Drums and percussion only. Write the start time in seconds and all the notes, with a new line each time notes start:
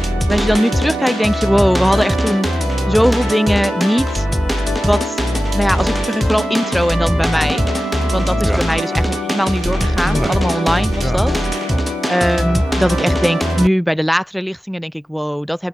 0.04 closed hi-hat
0.21 kick, closed hi-hat, shaker
0.30 snare, closed hi-hat
0.38 snare, closed hi-hat
0.47 snare, shaker
0.55 snare, closed hi-hat, open hi-hat, shaker
0.64 snare
0.72 kick, closed hi-hat
0.82 snare
0.89 snare, closed hi-hat, shaker
1.07 snare, closed hi-hat
1.16 snare
1.24 kick, snare, closed hi-hat, open hi-hat, shaker
1.33 snare
1.41 closed hi-hat
1.58 kick, closed hi-hat, shaker
1.75 snare, closed hi-hat
1.84 closed hi-hat, shaker
1.92 closed hi-hat, open hi-hat, shaker
2.01 snare
2.09 kick, closed hi-hat
2.18 snare
2.27 snare, closed hi-hat, shaker
2.44 snare, closed hi-hat
2.53 closed hi-hat
2.61 closed hi-hat, open hi-hat, shaker
2.70 snare
2.78 closed hi-hat
2.95 kick, closed hi-hat, shaker
3.04 snare, closed hi-hat
3.12 snare, closed hi-hat
3.21 snare, shaker
3.29 closed hi-hat, open hi-hat, shaker
3.46 kick, closed hi-hat
3.56 snare
3.64 snare, closed hi-hat, shaker
3.81 snare, closed hi-hat
3.90 snare
3.98 kick, closed hi-hat, open hi-hat, shaker
4.07 snare
4.15 closed hi-hat
4.32 kick, closed hi-hat, shaker
4.49 snare, closed hi-hat
4.58 closed hi-hat, shaker
4.67 closed hi-hat, open hi-hat, shaker
4.76 snare
4.84 kick, closed hi-hat
4.93 snare, shaker
5.01 snare, closed hi-hat, shaker
5.18 snare, closed hi-hat
5.27 closed hi-hat, shaker
5.35 snare, closed hi-hat, open hi-hat, shaker
5.44 snare
5.52 closed hi-hat
5.61 closed hi-hat, shaker
5.69 kick, snare, closed hi-hat, shaker
5.78 snare, closed hi-hat
5.86 snare, closed hi-hat
5.96 snare, closed hi-hat, shaker
6.04 closed hi-hat, open hi-hat, shaker
6.13 closed hi-hat
6.21 kick, closed hi-hat
6.30 snare
6.38 snare, closed hi-hat, shaker
6.55 snare, closed hi-hat
6.64 snare
6.72 kick, snare, closed hi-hat, open hi-hat, shaker
6.81 snare
6.89 closed hi-hat
7.07 kick, closed hi-hat, shaker
7.24 snare, closed hi-hat
7.33 closed hi-hat, shaker
7.41 closed hi-hat, open hi-hat, shaker
7.50 snare
7.58 kick, closed hi-hat
7.67 snare
7.75 snare, closed hi-hat, shaker
7.92 snare, closed hi-hat
8.01 closed hi-hat
8.09 closed hi-hat, open hi-hat, shaker
8.19 snare
8.27 closed hi-hat
8.44 kick, closed hi-hat, shaker
8.53 snare, closed hi-hat
8.61 snare, closed hi-hat
8.70 snare, shaker
8.78 closed hi-hat, open hi-hat, shaker
8.95 kick, closed hi-hat
9.04 snare
9.12 snare, closed hi-hat, shaker
9.29 snare, closed hi-hat
9.38 snare
9.47 kick, snare, closed hi-hat, open hi-hat, shaker
9.56 snare
9.64 closed hi-hat
9.73 snare
9.81 kick, snare, closed hi-hat, shaker
9.98 snare, closed hi-hat
10.07 closed hi-hat, shaker
10.15 closed hi-hat, open hi-hat, shaker
10.24 snare
10.32 kick, closed hi-hat
10.41 snare
10.49 snare, closed hi-hat, shaker
10.66 snare, closed hi-hat
10.76 closed hi-hat
10.83 kick, closed hi-hat, open hi-hat, shaker
10.92 snare
11.01 closed hi-hat
11.18 kick, closed hi-hat, shaker
11.27 snare, closed hi-hat
11.35 snare, closed hi-hat
11.44 snare, shaker
11.52 snare, closed hi-hat, open hi-hat, shaker
11.61 snare
11.69 kick, closed hi-hat
11.78 snare
11.86 snare, closed hi-hat, shaker
12.03 snare, closed hi-hat
12.13 snare
12.21 kick, snare, closed hi-hat, open hi-hat, shaker
12.30 snare
12.38 closed hi-hat
12.55 kick, closed hi-hat, shaker
12.72 snare, closed hi-hat
12.81 closed hi-hat, shaker
12.89 closed hi-hat, open hi-hat, shaker
12.98 snare
13.06 kick, closed hi-hat
13.15 snare
13.24 snare, closed hi-hat, shaker
13.41 snare, closed hi-hat
13.50 closed hi-hat
13.58 closed hi-hat, open hi-hat, shaker